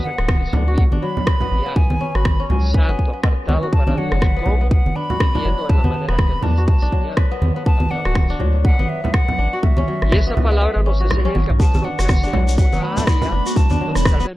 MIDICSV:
0, 0, Header, 1, 7, 480
1, 0, Start_track
1, 0, Tempo, 491803
1, 1720, Time_signature, 4, 2, 24, 8
1, 13935, End_track
2, 0, Start_track
2, 0, Title_t, "Flute"
2, 0, Program_c, 0, 73
2, 38, Note_on_c, 0, 78, 88
2, 720, Note_off_c, 0, 78, 0
2, 763, Note_on_c, 0, 78, 86
2, 821, Note_off_c, 0, 78, 0
2, 999, Note_on_c, 0, 83, 104
2, 1718, Note_on_c, 0, 80, 100
2, 1732, Note_off_c, 0, 83, 0
2, 2101, Note_on_c, 0, 83, 98
2, 2116, Note_off_c, 0, 80, 0
2, 2435, Note_off_c, 0, 83, 0
2, 2441, Note_on_c, 0, 80, 84
2, 2663, Note_off_c, 0, 80, 0
2, 2682, Note_on_c, 0, 80, 78
2, 3127, Note_off_c, 0, 80, 0
2, 3642, Note_on_c, 0, 81, 92
2, 3881, Note_on_c, 0, 78, 90
2, 3896, Note_off_c, 0, 81, 0
2, 4594, Note_off_c, 0, 78, 0
2, 4600, Note_on_c, 0, 78, 92
2, 4840, Note_on_c, 0, 83, 113
2, 4854, Note_off_c, 0, 78, 0
2, 5558, Note_on_c, 0, 81, 106
2, 5572, Note_off_c, 0, 83, 0
2, 5933, Note_off_c, 0, 81, 0
2, 5939, Note_on_c, 0, 83, 100
2, 6278, Note_on_c, 0, 81, 89
2, 6293, Note_off_c, 0, 83, 0
2, 6512, Note_off_c, 0, 81, 0
2, 6518, Note_on_c, 0, 81, 82
2, 6965, Note_off_c, 0, 81, 0
2, 7477, Note_on_c, 0, 81, 110
2, 7717, Note_on_c, 0, 78, 97
2, 7731, Note_off_c, 0, 81, 0
2, 8198, Note_off_c, 0, 78, 0
2, 8437, Note_on_c, 0, 78, 106
2, 8678, Note_on_c, 0, 76, 94
2, 8692, Note_off_c, 0, 78, 0
2, 8916, Note_on_c, 0, 78, 111
2, 8931, Note_off_c, 0, 76, 0
2, 9390, Note_off_c, 0, 78, 0
2, 9396, Note_on_c, 0, 76, 102
2, 11039, Note_off_c, 0, 76, 0
2, 11319, Note_on_c, 0, 81, 93
2, 11559, Note_on_c, 0, 78, 86
2, 11574, Note_off_c, 0, 81, 0
2, 12274, Note_off_c, 0, 78, 0
2, 12280, Note_on_c, 0, 78, 92
2, 12520, Note_on_c, 0, 83, 110
2, 12535, Note_off_c, 0, 78, 0
2, 13241, Note_on_c, 0, 81, 104
2, 13256, Note_off_c, 0, 83, 0
2, 13620, Note_on_c, 0, 83, 102
2, 13635, Note_off_c, 0, 81, 0
2, 13935, Note_off_c, 0, 83, 0
2, 13935, End_track
3, 0, Start_track
3, 0, Title_t, "Kora"
3, 0, Program_c, 1, 46
3, 0, Note_on_c, 1, 59, 95
3, 0, Note_on_c, 1, 62, 92
3, 0, Note_on_c, 1, 66, 68
3, 0, Note_on_c, 1, 71, 77
3, 176, Note_off_c, 1, 59, 0
3, 180, Note_on_c, 1, 59, 68
3, 276, Note_off_c, 1, 59, 0
3, 279, Note_on_c, 1, 59, 73
3, 515, Note_off_c, 1, 62, 0
3, 519, Note_on_c, 1, 62, 75
3, 649, Note_off_c, 1, 66, 0
3, 661, Note_on_c, 1, 66, 72
3, 896, Note_off_c, 1, 62, 0
3, 900, Note_on_c, 1, 62, 91
3, 998, Note_off_c, 1, 71, 0
3, 999, Note_on_c, 1, 54, 68
3, 1239, Note_on_c, 1, 71, 73
3, 1375, Note_off_c, 1, 59, 0
3, 1379, Note_on_c, 1, 59, 95
3, 1616, Note_off_c, 1, 59, 0
3, 1620, Note_on_c, 1, 59, 74
3, 1715, Note_off_c, 1, 59, 0
3, 1719, Note_on_c, 1, 59, 76
3, 1768, Note_off_c, 1, 54, 0
3, 1958, Note_on_c, 1, 61, 70
3, 2016, Note_off_c, 1, 62, 0
3, 2088, Note_off_c, 1, 66, 0
3, 2100, Note_on_c, 1, 66, 66
3, 2336, Note_off_c, 1, 61, 0
3, 2340, Note_on_c, 1, 61, 94
3, 2438, Note_on_c, 1, 54, 70
3, 2439, Note_off_c, 1, 71, 0
3, 2677, Note_on_c, 1, 71, 73
3, 2815, Note_off_c, 1, 59, 0
3, 2819, Note_on_c, 1, 59, 97
3, 3054, Note_off_c, 1, 59, 0
3, 3058, Note_on_c, 1, 59, 69
3, 3153, Note_off_c, 1, 59, 0
3, 3156, Note_on_c, 1, 59, 76
3, 3393, Note_off_c, 1, 61, 0
3, 3397, Note_on_c, 1, 61, 68
3, 3527, Note_off_c, 1, 66, 0
3, 3539, Note_on_c, 1, 66, 71
3, 3688, Note_off_c, 1, 54, 0
3, 3780, Note_on_c, 1, 62, 93
3, 3838, Note_off_c, 1, 61, 0
3, 3877, Note_off_c, 1, 71, 0
3, 3879, Note_on_c, 1, 54, 68
3, 4118, Note_on_c, 1, 71, 73
3, 4256, Note_off_c, 1, 59, 0
3, 4260, Note_on_c, 1, 59, 92
3, 4495, Note_off_c, 1, 59, 0
3, 4498, Note_on_c, 1, 59, 72
3, 4593, Note_off_c, 1, 59, 0
3, 4597, Note_on_c, 1, 59, 70
3, 4834, Note_off_c, 1, 62, 0
3, 4838, Note_on_c, 1, 62, 71
3, 4966, Note_off_c, 1, 66, 0
3, 4978, Note_on_c, 1, 66, 67
3, 5216, Note_off_c, 1, 62, 0
3, 5219, Note_on_c, 1, 62, 92
3, 5306, Note_off_c, 1, 54, 0
3, 5318, Note_off_c, 1, 71, 0
3, 5318, Note_on_c, 1, 54, 68
3, 5559, Note_on_c, 1, 71, 81
3, 5608, Note_off_c, 1, 54, 0
3, 5696, Note_off_c, 1, 59, 0
3, 5700, Note_on_c, 1, 59, 94
3, 5935, Note_off_c, 1, 59, 0
3, 5939, Note_on_c, 1, 59, 72
3, 6034, Note_off_c, 1, 59, 0
3, 6274, Note_off_c, 1, 62, 0
3, 6278, Note_on_c, 1, 62, 76
3, 6405, Note_off_c, 1, 66, 0
3, 6419, Note_on_c, 1, 66, 73
3, 6655, Note_off_c, 1, 62, 0
3, 6659, Note_on_c, 1, 62, 94
3, 6759, Note_off_c, 1, 71, 0
3, 6759, Note_on_c, 1, 54, 69
3, 6997, Note_on_c, 1, 71, 80
3, 7139, Note_on_c, 1, 59, 96
3, 7375, Note_off_c, 1, 59, 0
3, 7379, Note_on_c, 1, 59, 74
3, 7473, Note_off_c, 1, 59, 0
3, 7477, Note_on_c, 1, 59, 80
3, 7528, Note_off_c, 1, 54, 0
3, 7715, Note_off_c, 1, 62, 0
3, 7719, Note_on_c, 1, 62, 75
3, 7846, Note_off_c, 1, 66, 0
3, 7858, Note_on_c, 1, 66, 73
3, 8096, Note_off_c, 1, 62, 0
3, 8100, Note_on_c, 1, 62, 99
3, 8197, Note_off_c, 1, 71, 0
3, 8199, Note_on_c, 1, 54, 74
3, 8439, Note_on_c, 1, 71, 74
3, 8577, Note_off_c, 1, 59, 0
3, 8581, Note_on_c, 1, 59, 94
3, 8816, Note_off_c, 1, 59, 0
3, 8820, Note_on_c, 1, 59, 69
3, 8915, Note_off_c, 1, 59, 0
3, 8919, Note_on_c, 1, 59, 73
3, 9155, Note_off_c, 1, 62, 0
3, 9159, Note_on_c, 1, 62, 68
3, 9285, Note_off_c, 1, 66, 0
3, 9302, Note_on_c, 1, 66, 76
3, 9448, Note_off_c, 1, 54, 0
3, 9542, Note_on_c, 1, 61, 95
3, 9601, Note_off_c, 1, 62, 0
3, 9639, Note_off_c, 1, 71, 0
3, 9640, Note_on_c, 1, 54, 69
3, 9879, Note_on_c, 1, 71, 76
3, 10017, Note_off_c, 1, 59, 0
3, 10021, Note_on_c, 1, 59, 93
3, 10256, Note_off_c, 1, 59, 0
3, 10260, Note_on_c, 1, 59, 72
3, 10356, Note_off_c, 1, 59, 0
3, 10360, Note_on_c, 1, 59, 75
3, 10595, Note_off_c, 1, 61, 0
3, 10599, Note_on_c, 1, 61, 71
3, 10729, Note_off_c, 1, 66, 0
3, 10740, Note_on_c, 1, 66, 68
3, 10976, Note_off_c, 1, 61, 0
3, 10980, Note_on_c, 1, 61, 93
3, 11068, Note_off_c, 1, 54, 0
3, 11079, Note_off_c, 1, 71, 0
3, 11079, Note_on_c, 1, 54, 72
3, 11315, Note_off_c, 1, 59, 0
3, 11319, Note_on_c, 1, 59, 78
3, 11368, Note_off_c, 1, 54, 0
3, 11558, Note_on_c, 1, 62, 69
3, 11617, Note_off_c, 1, 61, 0
3, 11694, Note_off_c, 1, 66, 0
3, 11698, Note_on_c, 1, 66, 69
3, 11935, Note_off_c, 1, 62, 0
3, 11939, Note_on_c, 1, 62, 96
3, 12038, Note_on_c, 1, 54, 74
3, 12279, Note_on_c, 1, 71, 75
3, 12417, Note_off_c, 1, 59, 0
3, 12421, Note_on_c, 1, 59, 95
3, 12657, Note_off_c, 1, 62, 0
3, 12661, Note_on_c, 1, 62, 69
3, 12755, Note_off_c, 1, 59, 0
3, 12759, Note_on_c, 1, 59, 76
3, 12994, Note_off_c, 1, 62, 0
3, 12997, Note_on_c, 1, 62, 71
3, 13125, Note_off_c, 1, 66, 0
3, 13138, Note_on_c, 1, 66, 71
3, 13288, Note_off_c, 1, 54, 0
3, 13374, Note_off_c, 1, 62, 0
3, 13378, Note_on_c, 1, 62, 97
3, 13477, Note_on_c, 1, 54, 69
3, 13479, Note_off_c, 1, 71, 0
3, 13718, Note_on_c, 1, 71, 75
3, 13854, Note_off_c, 1, 59, 0
3, 13858, Note_on_c, 1, 59, 101
3, 13935, Note_off_c, 1, 54, 0
3, 13935, Note_off_c, 1, 59, 0
3, 13935, Note_off_c, 1, 62, 0
3, 13935, Note_off_c, 1, 66, 0
3, 13935, Note_off_c, 1, 71, 0
3, 13935, End_track
4, 0, Start_track
4, 0, Title_t, "Ambient pad"
4, 0, Program_c, 2, 92
4, 11321, Note_on_c, 2, 59, 71
4, 11322, Note_on_c, 2, 57, 79
4, 11322, Note_on_c, 2, 62, 86
4, 13221, Note_off_c, 2, 62, 0
4, 13222, Note_off_c, 2, 57, 0
4, 13242, Note_on_c, 2, 52, 78
4, 13242, Note_on_c, 2, 66, 72
4, 13243, Note_on_c, 2, 69, 88
4, 13935, Note_off_c, 2, 52, 0
4, 13935, Note_off_c, 2, 59, 0
4, 13935, Note_off_c, 2, 66, 0
4, 13935, Note_off_c, 2, 69, 0
4, 13935, End_track
5, 0, Start_track
5, 0, Title_t, "Analog synth bass"
5, 0, Program_c, 3, 38
5, 181, Note_on_c, 3, 26, 98
5, 462, Note_off_c, 3, 26, 0
5, 518, Note_on_c, 3, 38, 90
5, 818, Note_off_c, 3, 38, 0
5, 900, Note_on_c, 3, 33, 85
5, 963, Note_off_c, 3, 33, 0
5, 1477, Note_on_c, 3, 33, 93
5, 1569, Note_off_c, 3, 33, 0
5, 1859, Note_on_c, 3, 37, 100
5, 1923, Note_off_c, 3, 37, 0
5, 2098, Note_on_c, 3, 32, 103
5, 2381, Note_off_c, 3, 32, 0
5, 2435, Note_on_c, 3, 37, 93
5, 2737, Note_off_c, 3, 37, 0
5, 2818, Note_on_c, 3, 32, 83
5, 2883, Note_off_c, 3, 32, 0
5, 3397, Note_on_c, 3, 37, 82
5, 3488, Note_off_c, 3, 37, 0
5, 3776, Note_on_c, 3, 35, 98
5, 3841, Note_off_c, 3, 35, 0
5, 4019, Note_on_c, 3, 30, 96
5, 4301, Note_off_c, 3, 30, 0
5, 4356, Note_on_c, 3, 35, 91
5, 4657, Note_off_c, 3, 35, 0
5, 4738, Note_on_c, 3, 30, 86
5, 4802, Note_off_c, 3, 30, 0
5, 5319, Note_on_c, 3, 30, 91
5, 5409, Note_off_c, 3, 30, 0
5, 5700, Note_on_c, 3, 40, 103
5, 5763, Note_off_c, 3, 40, 0
5, 5939, Note_on_c, 3, 28, 95
5, 6222, Note_off_c, 3, 28, 0
5, 6277, Note_on_c, 3, 40, 90
5, 6578, Note_off_c, 3, 40, 0
5, 6659, Note_on_c, 3, 35, 87
5, 6723, Note_off_c, 3, 35, 0
5, 7239, Note_on_c, 3, 40, 84
5, 7329, Note_off_c, 3, 40, 0
5, 7620, Note_on_c, 3, 38, 96
5, 7683, Note_off_c, 3, 38, 0
5, 7860, Note_on_c, 3, 26, 99
5, 8142, Note_off_c, 3, 26, 0
5, 8200, Note_on_c, 3, 38, 88
5, 8499, Note_off_c, 3, 38, 0
5, 8581, Note_on_c, 3, 33, 84
5, 8644, Note_off_c, 3, 33, 0
5, 9161, Note_on_c, 3, 33, 87
5, 9250, Note_off_c, 3, 33, 0
5, 9541, Note_on_c, 3, 37, 100
5, 9604, Note_off_c, 3, 37, 0
5, 9781, Note_on_c, 3, 32, 98
5, 10063, Note_off_c, 3, 32, 0
5, 10120, Note_on_c, 3, 37, 89
5, 10419, Note_off_c, 3, 37, 0
5, 10501, Note_on_c, 3, 32, 84
5, 10840, Note_on_c, 3, 35, 82
5, 10855, Note_off_c, 3, 32, 0
5, 11008, Note_off_c, 3, 35, 0
5, 11081, Note_on_c, 3, 32, 102
5, 11170, Note_off_c, 3, 32, 0
5, 11220, Note_on_c, 3, 35, 89
5, 11358, Note_off_c, 3, 35, 0
5, 11461, Note_on_c, 3, 35, 100
5, 11524, Note_off_c, 3, 35, 0
5, 11702, Note_on_c, 3, 30, 96
5, 11983, Note_off_c, 3, 30, 0
5, 12040, Note_on_c, 3, 35, 91
5, 12339, Note_off_c, 3, 35, 0
5, 12421, Note_on_c, 3, 30, 87
5, 12484, Note_off_c, 3, 30, 0
5, 12999, Note_on_c, 3, 30, 91
5, 13090, Note_off_c, 3, 30, 0
5, 13381, Note_on_c, 3, 40, 98
5, 13444, Note_off_c, 3, 40, 0
5, 13620, Note_on_c, 3, 28, 98
5, 13902, Note_off_c, 3, 28, 0
5, 13935, End_track
6, 0, Start_track
6, 0, Title_t, "Shekere"
6, 11327, Note_on_c, 9, 82, 69
6, 11425, Note_off_c, 9, 82, 0
6, 11459, Note_on_c, 9, 82, 37
6, 11556, Note_off_c, 9, 82, 0
6, 11707, Note_on_c, 9, 82, 69
6, 11795, Note_off_c, 9, 82, 0
6, 11795, Note_on_c, 9, 82, 56
6, 11893, Note_off_c, 9, 82, 0
6, 11939, Note_on_c, 9, 82, 38
6, 12037, Note_off_c, 9, 82, 0
6, 12182, Note_on_c, 9, 82, 75
6, 12280, Note_off_c, 9, 82, 0
6, 12280, Note_on_c, 9, 82, 62
6, 12377, Note_off_c, 9, 82, 0
6, 12421, Note_on_c, 9, 82, 34
6, 12519, Note_off_c, 9, 82, 0
6, 12660, Note_on_c, 9, 82, 79
6, 12757, Note_off_c, 9, 82, 0
6, 12758, Note_on_c, 9, 82, 67
6, 12855, Note_off_c, 9, 82, 0
6, 12903, Note_on_c, 9, 82, 33
6, 13001, Note_off_c, 9, 82, 0
6, 13142, Note_on_c, 9, 82, 75
6, 13240, Note_off_c, 9, 82, 0
6, 13240, Note_on_c, 9, 82, 68
6, 13337, Note_off_c, 9, 82, 0
6, 13368, Note_on_c, 9, 82, 42
6, 13466, Note_off_c, 9, 82, 0
6, 13625, Note_on_c, 9, 82, 69
6, 13720, Note_off_c, 9, 82, 0
6, 13720, Note_on_c, 9, 82, 61
6, 13817, Note_off_c, 9, 82, 0
6, 13860, Note_on_c, 9, 82, 37
6, 13935, Note_off_c, 9, 82, 0
6, 13935, End_track
7, 0, Start_track
7, 0, Title_t, "Drums"
7, 38, Note_on_c, 9, 63, 63
7, 135, Note_off_c, 9, 63, 0
7, 180, Note_on_c, 9, 37, 57
7, 277, Note_off_c, 9, 37, 0
7, 278, Note_on_c, 9, 36, 110
7, 279, Note_on_c, 9, 37, 96
7, 282, Note_on_c, 9, 63, 78
7, 376, Note_off_c, 9, 36, 0
7, 376, Note_off_c, 9, 37, 0
7, 380, Note_off_c, 9, 63, 0
7, 518, Note_on_c, 9, 64, 99
7, 615, Note_off_c, 9, 64, 0
7, 758, Note_on_c, 9, 36, 114
7, 856, Note_off_c, 9, 36, 0
7, 895, Note_on_c, 9, 63, 81
7, 992, Note_off_c, 9, 63, 0
7, 1142, Note_on_c, 9, 64, 84
7, 1238, Note_on_c, 9, 36, 108
7, 1239, Note_off_c, 9, 64, 0
7, 1239, Note_on_c, 9, 37, 100
7, 1336, Note_off_c, 9, 36, 0
7, 1336, Note_off_c, 9, 37, 0
7, 1371, Note_on_c, 9, 64, 94
7, 1468, Note_off_c, 9, 64, 0
7, 1718, Note_on_c, 9, 36, 109
7, 1725, Note_on_c, 9, 64, 73
7, 1816, Note_off_c, 9, 36, 0
7, 1823, Note_off_c, 9, 64, 0
7, 1856, Note_on_c, 9, 63, 111
7, 1954, Note_off_c, 9, 63, 0
7, 1960, Note_on_c, 9, 63, 67
7, 2057, Note_off_c, 9, 63, 0
7, 2100, Note_on_c, 9, 37, 57
7, 2197, Note_off_c, 9, 37, 0
7, 2197, Note_on_c, 9, 37, 100
7, 2198, Note_on_c, 9, 36, 111
7, 2203, Note_on_c, 9, 63, 80
7, 2295, Note_off_c, 9, 37, 0
7, 2296, Note_off_c, 9, 36, 0
7, 2301, Note_off_c, 9, 63, 0
7, 2439, Note_on_c, 9, 64, 85
7, 2537, Note_off_c, 9, 64, 0
7, 2677, Note_on_c, 9, 36, 110
7, 2775, Note_off_c, 9, 36, 0
7, 2918, Note_on_c, 9, 36, 59
7, 3015, Note_off_c, 9, 36, 0
7, 3157, Note_on_c, 9, 37, 94
7, 3158, Note_on_c, 9, 36, 108
7, 3255, Note_off_c, 9, 36, 0
7, 3255, Note_off_c, 9, 37, 0
7, 3403, Note_on_c, 9, 63, 87
7, 3501, Note_off_c, 9, 63, 0
7, 3637, Note_on_c, 9, 36, 105
7, 3735, Note_off_c, 9, 36, 0
7, 3777, Note_on_c, 9, 63, 94
7, 3874, Note_off_c, 9, 63, 0
7, 3884, Note_on_c, 9, 63, 59
7, 3981, Note_off_c, 9, 63, 0
7, 4019, Note_on_c, 9, 37, 54
7, 4117, Note_off_c, 9, 37, 0
7, 4117, Note_on_c, 9, 36, 110
7, 4118, Note_on_c, 9, 37, 91
7, 4119, Note_on_c, 9, 63, 84
7, 4215, Note_off_c, 9, 36, 0
7, 4216, Note_off_c, 9, 37, 0
7, 4217, Note_off_c, 9, 63, 0
7, 4350, Note_on_c, 9, 64, 81
7, 4447, Note_off_c, 9, 64, 0
7, 4598, Note_on_c, 9, 36, 114
7, 4695, Note_off_c, 9, 36, 0
7, 4744, Note_on_c, 9, 63, 82
7, 4842, Note_off_c, 9, 63, 0
7, 4977, Note_on_c, 9, 64, 77
7, 5075, Note_off_c, 9, 64, 0
7, 5078, Note_on_c, 9, 36, 106
7, 5079, Note_on_c, 9, 37, 96
7, 5176, Note_off_c, 9, 36, 0
7, 5176, Note_off_c, 9, 37, 0
7, 5225, Note_on_c, 9, 64, 85
7, 5322, Note_off_c, 9, 64, 0
7, 5558, Note_on_c, 9, 36, 104
7, 5564, Note_on_c, 9, 64, 78
7, 5655, Note_off_c, 9, 36, 0
7, 5661, Note_off_c, 9, 64, 0
7, 5702, Note_on_c, 9, 63, 104
7, 5798, Note_off_c, 9, 63, 0
7, 5798, Note_on_c, 9, 63, 58
7, 5896, Note_off_c, 9, 63, 0
7, 5940, Note_on_c, 9, 37, 53
7, 6036, Note_on_c, 9, 63, 79
7, 6037, Note_off_c, 9, 37, 0
7, 6037, Note_on_c, 9, 36, 110
7, 6039, Note_on_c, 9, 37, 88
7, 6134, Note_off_c, 9, 63, 0
7, 6135, Note_off_c, 9, 36, 0
7, 6136, Note_off_c, 9, 37, 0
7, 6271, Note_on_c, 9, 64, 96
7, 6368, Note_off_c, 9, 64, 0
7, 6518, Note_on_c, 9, 36, 107
7, 6615, Note_off_c, 9, 36, 0
7, 6758, Note_on_c, 9, 36, 54
7, 6855, Note_off_c, 9, 36, 0
7, 6997, Note_on_c, 9, 37, 90
7, 6998, Note_on_c, 9, 36, 105
7, 7095, Note_off_c, 9, 37, 0
7, 7096, Note_off_c, 9, 36, 0
7, 7240, Note_on_c, 9, 63, 91
7, 7338, Note_off_c, 9, 63, 0
7, 7478, Note_on_c, 9, 36, 104
7, 7576, Note_off_c, 9, 36, 0
7, 7614, Note_on_c, 9, 63, 95
7, 7711, Note_off_c, 9, 63, 0
7, 7724, Note_on_c, 9, 63, 58
7, 7821, Note_off_c, 9, 63, 0
7, 7860, Note_on_c, 9, 37, 53
7, 7954, Note_on_c, 9, 63, 82
7, 7958, Note_off_c, 9, 37, 0
7, 7958, Note_on_c, 9, 37, 87
7, 7959, Note_on_c, 9, 36, 112
7, 8052, Note_off_c, 9, 63, 0
7, 8056, Note_off_c, 9, 36, 0
7, 8056, Note_off_c, 9, 37, 0
7, 8195, Note_on_c, 9, 64, 81
7, 8292, Note_off_c, 9, 64, 0
7, 8439, Note_on_c, 9, 36, 110
7, 8537, Note_off_c, 9, 36, 0
7, 8582, Note_on_c, 9, 63, 81
7, 8679, Note_off_c, 9, 63, 0
7, 8830, Note_on_c, 9, 64, 78
7, 8919, Note_on_c, 9, 36, 103
7, 8919, Note_on_c, 9, 37, 89
7, 8927, Note_off_c, 9, 64, 0
7, 9016, Note_off_c, 9, 37, 0
7, 9017, Note_off_c, 9, 36, 0
7, 9062, Note_on_c, 9, 64, 101
7, 9159, Note_off_c, 9, 64, 0
7, 9399, Note_on_c, 9, 64, 85
7, 9400, Note_on_c, 9, 36, 105
7, 9497, Note_off_c, 9, 36, 0
7, 9497, Note_off_c, 9, 64, 0
7, 9533, Note_on_c, 9, 63, 100
7, 9630, Note_off_c, 9, 63, 0
7, 9647, Note_on_c, 9, 63, 58
7, 9745, Note_off_c, 9, 63, 0
7, 9782, Note_on_c, 9, 37, 53
7, 9879, Note_off_c, 9, 37, 0
7, 9879, Note_on_c, 9, 36, 112
7, 9879, Note_on_c, 9, 63, 78
7, 9880, Note_on_c, 9, 37, 92
7, 9977, Note_off_c, 9, 36, 0
7, 9977, Note_off_c, 9, 37, 0
7, 9977, Note_off_c, 9, 63, 0
7, 10121, Note_on_c, 9, 64, 95
7, 10218, Note_off_c, 9, 64, 0
7, 10838, Note_on_c, 9, 64, 74
7, 10840, Note_on_c, 9, 37, 92
7, 10840, Note_on_c, 9, 48, 57
7, 10936, Note_off_c, 9, 64, 0
7, 10938, Note_off_c, 9, 37, 0
7, 10938, Note_off_c, 9, 48, 0
7, 10982, Note_on_c, 9, 48, 57
7, 11078, Note_on_c, 9, 63, 82
7, 11079, Note_off_c, 9, 48, 0
7, 11176, Note_off_c, 9, 63, 0
7, 11221, Note_on_c, 9, 45, 77
7, 11319, Note_off_c, 9, 45, 0
7, 11319, Note_on_c, 9, 36, 115
7, 11416, Note_off_c, 9, 36, 0
7, 11467, Note_on_c, 9, 63, 94
7, 11556, Note_off_c, 9, 63, 0
7, 11556, Note_on_c, 9, 63, 63
7, 11654, Note_off_c, 9, 63, 0
7, 11701, Note_on_c, 9, 37, 54
7, 11798, Note_off_c, 9, 37, 0
7, 11799, Note_on_c, 9, 36, 110
7, 11800, Note_on_c, 9, 37, 91
7, 11803, Note_on_c, 9, 63, 93
7, 11896, Note_off_c, 9, 36, 0
7, 11898, Note_off_c, 9, 37, 0
7, 11900, Note_off_c, 9, 63, 0
7, 12037, Note_on_c, 9, 64, 106
7, 12135, Note_off_c, 9, 64, 0
7, 12278, Note_on_c, 9, 36, 113
7, 12376, Note_off_c, 9, 36, 0
7, 12421, Note_on_c, 9, 63, 76
7, 12518, Note_off_c, 9, 63, 0
7, 12662, Note_on_c, 9, 64, 85
7, 12758, Note_on_c, 9, 36, 111
7, 12758, Note_on_c, 9, 37, 95
7, 12760, Note_off_c, 9, 64, 0
7, 12856, Note_off_c, 9, 36, 0
7, 12856, Note_off_c, 9, 37, 0
7, 12899, Note_on_c, 9, 64, 105
7, 12996, Note_off_c, 9, 64, 0
7, 13238, Note_on_c, 9, 36, 120
7, 13239, Note_on_c, 9, 64, 85
7, 13335, Note_off_c, 9, 36, 0
7, 13337, Note_off_c, 9, 64, 0
7, 13374, Note_on_c, 9, 63, 100
7, 13471, Note_off_c, 9, 63, 0
7, 13483, Note_on_c, 9, 63, 63
7, 13581, Note_off_c, 9, 63, 0
7, 13619, Note_on_c, 9, 37, 56
7, 13717, Note_off_c, 9, 37, 0
7, 13717, Note_on_c, 9, 37, 97
7, 13718, Note_on_c, 9, 36, 120
7, 13722, Note_on_c, 9, 63, 80
7, 13814, Note_off_c, 9, 37, 0
7, 13815, Note_off_c, 9, 36, 0
7, 13820, Note_off_c, 9, 63, 0
7, 13935, End_track
0, 0, End_of_file